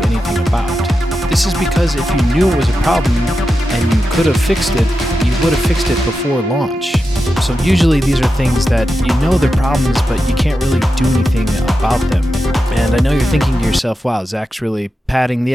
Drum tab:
CC |----------------|----------------|----------------|----------------|
HH |xxoxxxoxxxoxxxox|xxoxxxoxxxoxxxox|xxoxxxoxxxoxxxox|xxoxxxox--------|
CP |----------------|----------------|----------------|----------------|
SD |o---o---o---o---|o---o---o---o---|o-o-o-o-o-o-o-o-|oooooooo--------|
BD |o---o---o---o---|o---o---o---o---|o---o---o---o---|o---o-----------|

CC |x---------------|----------------|----------------|----------------|
HH |xxoxxxoxxxoxxxox|xxoxxxoxxxoxxxox|xxoxxxoxxxoxxxox|xxoxxxoxxxoxxxox|
CP |----x-------x---|----x-------x---|----x-------x---|----x-------x---|
SD |----------------|----------------|----------------|----------------|
BD |o---o---o---o---|o---o---o---o---|o---o---o---o---|o---o---o---o---|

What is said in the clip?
anything about. This is because if you knew it was a problem and you could have fixed it, you would have fixed it before launch. So usually these are things that you know they're problems, but you can't really do anything about them And I know you're thinking to yourself, wow, Zach's really padding the